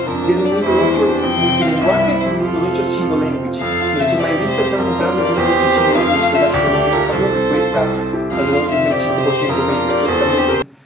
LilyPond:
<<
  \new Staff \with { instrumentName = "Violin" } { \time 2/4 \key f \major \tempo 4 = 102 \tuplet 3/2 { bes'4 d''8 } c''4 | \tuplet 3/2 { g''4 f''8 e''4 c''8 } | a'4. r8 | \tuplet 3/2 { f''4 e''8 } d''8 c''8 |
\tuplet 3/2 { bes'4 d''8 } c''4 | \tuplet 3/2 { f''4 e''8 d''4 bes'8 } | c''4. r8 | \tuplet 3/2 { f''4 e''8 } d''8 c''8 |
\tuplet 3/2 { bes'4 d''8 } c''4 | }
  \new Staff \with { instrumentName = "Cello" } { \time 2/4 \key f \major d'4 e'8 d'8 | c'4 e'4 | f'4. r8 | a'4 g'4 |
f'4 g'4 | f'4 g'4 | a'4. r8 | f'4 g'4 |
f'4 a'8 g'8 | }
  \new Staff \with { instrumentName = "Grand piano" } { \time 2/4 \key f \major f,16 f16 d'16 g'16 e,16 e16 c'16 g'16 | f,16 c16 c'16 f'16 c,16 g,16 c'16 g'16 | f,16 c16 c'16 f'16 f,16 c16 c'16 f'16 | \tuplet 3/2 { f,8 f'8 c8 c'8 c8 c'8 } |
\tuplet 3/2 { f,8 d'8 <g' bes'>8 e,8 c'8 <g' bes'>8 } | \tuplet 3/2 { f,8 a8 <f' a'>8 d,8 a8 <f' a'>8 } | \tuplet 3/2 { c,8 c'8 <f' a'>8 c,8 c'8 <e' g'>8 } | \tuplet 3/2 { f,8 f'8 c8 c'8 c8 c'8 } |
\tuplet 3/2 { f,8 d'8 <g' bes'>8 e,8 c'8 <g' bes'>8 } | }
>>